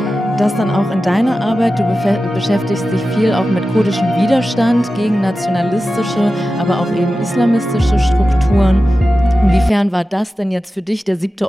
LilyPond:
<<
  \new Staff \with { instrumentName = "Harp" } { \time 4/4 \key b \lydian \tempo 4 = 124 fis''4 cis''8 dis''4 eis''8 fis''8 eis''8 | dis''1 | eis''4 b'8 cis''4 dis''8 eis''8 dis''8 | cis''2. dis''8 cis''8 |
fis''4 cis''8 dis''4 eis''8 fis''8 eis''8 | }
  \new Staff \with { instrumentName = "Synth texture" } { \time 4/4 \key b \lydian <b ais' dis''>1~ | <b ais' dis''>1 | <cis' gis' eis''>1~ | <cis' gis' eis''>1 |
r1 | }
  \new Staff \with { instrumentName = "Ambient pad" } { \time 4/4 \key b \lydian << { <b, fis dis'>1~ | <b, fis dis'>1 | <cis eis eis'>1~ | <cis eis eis'>1 |
<dis ais fis'>1 | } \\ { ais'1~ | ais'1 | gis1 | ais1 |
b1 | } >> }
  \new Staff \with { instrumentName = "808-style bass" } { \clef bass \time 4/4 \key b \lydian r1 | r1 | r1 | r1 |
b,,4. b,,4 b,,4. | }
>>